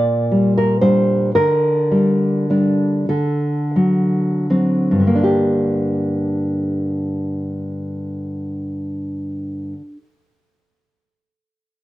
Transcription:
nylon-string guitar
Already playing: A#2 D5
0.31 G3
0.57 A#4
0.81 G3 D4 C5
1.35 D3 A#4
1.91 G3
2.50 G3 D4
3.09 D3 A4
3.76 F#3
4.50 F#3 C4
4.91 G2
5.00 D3
5.07 A#3
5.15 D4
5.23 G4

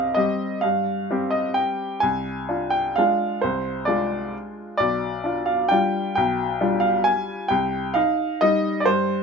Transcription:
grand piano
Already playing: C2 C4 G4 D#5 F5
0.14 G3 C4 G4 D#5
0.61 G2 F5
1.11 G3 C4 G4
1.30 D#5
1.54 G5
2.00 C2 G#5
2.49 D4 F4
2.70 G5
2.96 G#3 D4 F4 F5
3.41 C2 C5
3.85 G#3 D4 F4 D5
4.77 B1 D5
5.24 D4 F4
5.46 F5
5.69 G3 D4 F4 G5
6.15 B1 G5
6.61 G3 D4 F4
6.80 F5
7.04 G#5
7.48 C2 G5
7.94 D#4 F5
8.41 G3 D#4 D#5
8.80 D5
8.85 G2 C5

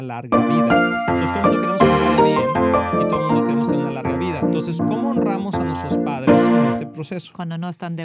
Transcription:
honky-tonk piano
0.32 A#2 D4 D5 D6
0.70 F3 A#3 D4 F5 F6
1.08 F2
1.44 F3 A#3 D4 D5 D6
1.80 D#2 G3 C5 C6
2.18 G3 A#3 D#4 A#4 A#5
2.36 C5 C6
2.55 F2 A3
2.74 D5 D6
2.93 F3 A3 D#4
3.13 C5 C6
3.29 A#2 D4 A#4 A#5
3.67 F3 A#3 D4
4.05 F2
4.42 F3 A#3 D4
4.79 A#2 D4
5.16 F3 A#3 D4
5.53 F2
5.90 F3 A#3 D4
6.27 A#2 F3 D4 F4 A#4 D5

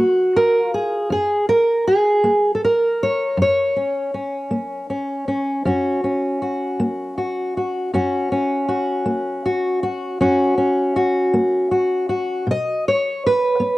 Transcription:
steel-string acoustic guitar
Already playing: A#3 F#4
0.36 A#4
0.64 F4
0.74 G#4
1.10 F#2 G#4
1.49 A#4
1.87 G#4
2.24 A#3
2.55 A4
2.65 A#4
3.03 C#5
3.37 F#2
3.42 C#5
3.76 C#4
4.14 C#4
4.51 A#3
4.90 C#4
5.28 C#4
5.65 F#2 C#4 F#4
6.04 C#4
6.42 F#4
6.80 A#3
7.18 F#4
7.57 F#4
7.94 F#2 C#4 F#4
8.32 C#4
8.69 F#4
9.06 A#3
9.46 F#4
9.83 F#4
10.21 F#2 C#4 F#4
10.58 C#4
10.96 F#4
11.33 A#3
11.71 F#4
12.09 F#4
12.47 B2
12.51 D#5
12.88 C#5
13.27 B4
13.60 B3

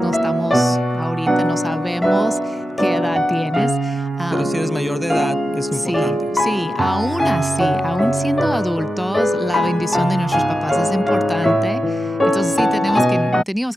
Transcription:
upright piano
Already playing: F#2 E3 F#3 A#3 A#4 C#5 E5 F#5
0.13 E5
0.51 B2 F#4 D5
1.26 F#3 B3 D4 F#5
2.02 F#3 B3 D4 B4 E5
2.78 F#3 B3 D4 D5
3.16 F#5
3.54 C#3 G#4 F5
4.32 G#3 C#4 F4
5.10 G#3 C#4 F4 G#4 F5
5.94 G#3 F4 G#4 D5
6.37 G#5 B5
6.79 F#2 F#5 A5
7.20 C#3 E5 G#5
7.59 F#4 C#5 F#5
7.99 C#3 C#5 E5
8.38 G#2 B4 D5
8.77 G#3
9.14 G#4 B4 D5
9.54 G#3 G#5 B5
9.93 C#2 F5 A5
10.32 G#2 F5 G#5
10.69 G#3 C#5 F5
11.06 G#2 C#5 F5
11.44 A2 C#5 E5
11.83 E3
12.20 C#4 A4 C#5
12.57 E3 F#5 A5
12.88 A5
12.95 B2 D#5 G#5
13.33 F#3 D#5 F#5

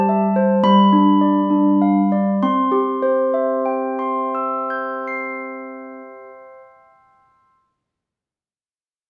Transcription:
handbells
Already playing: G3 G4 A5
0.09 E5
0.36 C5
0.63 G3 B5
0.93 D4
1.21 D5
1.50 D4
1.82 F5
2.12 D5
2.43 C4 C6
2.72 G4
3.02 C5
3.34 E5
3.66 G5
3.99 C6
4.35 E6
4.70 G6
5.08 C7

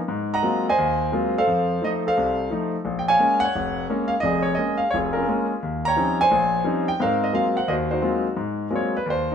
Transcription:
grand piano
0.08 G#2
0.34 D#5 F#5 A#5
0.42 F#3 G#3 A#3 C4 F4
0.69 C5 D#5 G#5
0.78 D#2
1.12 F#3 G#3 A#3 C4 F4
1.38 A4 C5 F5
1.47 F2
1.82 F3 A3 D#4 D#5
2.07 A4 C5 F5
2.17 C2 C3
2.51 F3 A3 D#4
2.85 A#1
2.99 G5
3.08 C#5 F5 G#5
3.19 G#3 A#3 C#4
3.40 F#5
3.45 C#5
3.55 F1
3.90 G#3 A#3 C#4
4.08 F5
4.20 F1 F2 D5 D#5
4.25 G#4
4.43 C#5
4.55 G#3 A#3 C#4 D#5
4.78 F5
4.91 F1 C#5
4.95 F4 G#4
5.13 A#4
5.17 C#4 F4
5.28 G#3 A#3 C#4
5.63 D#2
5.85 C#5 G5 A#5
5.96 F3 G3 C4 C#4 D#4
6.21 C5 C#5 G#5
6.31 A#1
6.64 F3 G3 C4 C#4 D#4
6.88 G5
7.00 G#2 C4 A#4 C5 F5
7.24 D#5
7.33 F#3 G#3 A#3 C4 F4 F5
7.57 F#5
7.68 D#2 F#4 C5 D#5
7.91 D#4 F#4 C5
8.02 F#3 G#3 A#3 C4 F4
8.36 G#2
8.70 F#3 G#3 A#3 C4 F4
8.75 C#5
8.97 B4
9.06 D#2
9.10 C5

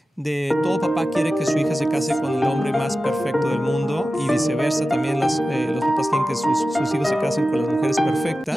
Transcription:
grand piano
0.50 D#3 A#4
0.68 A#3
0.83 D#4 C5
1.00 A#3
1.15 D#4 D5
1.31 G4
1.47 D#3 D#5
1.64 A#3
1.80 D#4
1.95 A#3
2.10 D#4 F5
2.27 G4
2.42 D3 G5
2.59 G#3
2.74 A#3 F5
2.89 G#3
3.04 A#3 C5
3.19 F4
3.34 D3 A#4
3.50 G#3
3.66 A#3
3.82 G#3
3.98 A#3
4.13 F4
4.29 D#3 D5
4.44 A#3
4.59 D#4 D#5
4.77 A#3
4.91 D#4 F5
5.08 G4
5.22 D#3 G5
5.38 A#3
5.54 D#4
5.68 A#3
5.82 D#4 A#5
5.97 G4
6.13 G3 C6
6.30 A#3
6.44 D#4 A#5
6.60 A#3
6.75 D#4 F5
6.91 G4
7.04 G3 D#5
7.22 A#3
7.37 D#4
7.53 A#3
7.68 D#4
7.82 G4
7.97 D#3 G5
8.14 A#3
8.29 C4

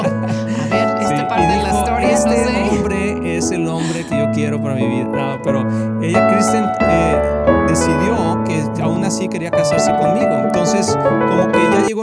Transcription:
grand piano
0.05 A2 C#5
0.72 A3 C#4 F#4 E5
1.05 F#5
1.38 D2 A3 D4 F#4 G#5
1.70 F#5
2.04 D2 B3 D4 F#4 D5
2.38 B4
2.72 E2 G#4
3.42 B3 E4
4.11 A2 E5
4.81 A3 C#4 E4
5.13 B4
5.47 A2 C#5
6.14 A3 C#4 F#4 E5
6.47 F#5
6.80 D2 A3 D4 F#4 E5
7.13 D5
7.47 E2 G#3 D4 E4 C#5
7.81 B4
8.15 A2 A4
8.85 A3 C#4 E4
9.53 D3 D5
9.71 E5
9.77 A3 D4 F#4
9.87 F#5
9.99 A3 D4 F#4
10.05 D5
10.21 A3 D4 F#4 E5
10.43 A3 D4 F#4
10.54 D5
10.66 A3 D4 F#4
10.88 C#3 A4
11.05 C#5
11.10 A3 E4
11.21 B4
11.32 A3 E4
11.38 C#5
11.53 A3 E4 B4
11.72 G4
11.76 A3 E4

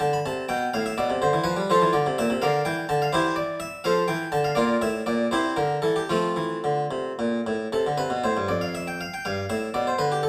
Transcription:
harpsichord
0.00 D3 A5
0.13 B5
0.26 C3 A5
0.49 B2 G5
0.74 A2 F5
0.86 E5
0.98 B2 D5
1.10 C3
1.22 D3 C5
1.33 E3
1.44 F3 B4
1.57 G3
1.70 F3 F4 A4 C5
1.82 E3
1.93 D3 D5
2.06 C3
2.18 A#2 E5
2.30 C3
2.42 D3 A#4 D5 F5
2.65 E3 G5
2.89 D3 A5
3.02 F5
3.13 E3 E4 G4 C5
3.36 D5
3.60 E5
3.84 F3 A4 C5 F5
4.08 E3 G5
4.32 D3 A5
4.44 F5
4.55 A#2 F4 A#4 D5
4.82 A2 E5
5.06 A#2 D5
5.31 C3 E4 G4 C5
5.56 D3 A#4
5.82 E3 A4
5.96 G4
6.09 F3 A3 C4 F4
6.36 E3
6.64 D3
6.91 C3
7.19 A#2
7.47 A2
7.73 C3 A4
7.87 D3
7.97 C3 B4
8.10 B2
8.24 A2 C5
8.37 G2
8.48 F2 D5
8.61 F5
8.75 E5
8.87 G5
9.01 F5
9.14 G5
9.25 G2 F5
9.50 A2 E5
9.74 B2 D5
9.87 C5
9.98 D3 B4
10.12 G4
10.23 A4

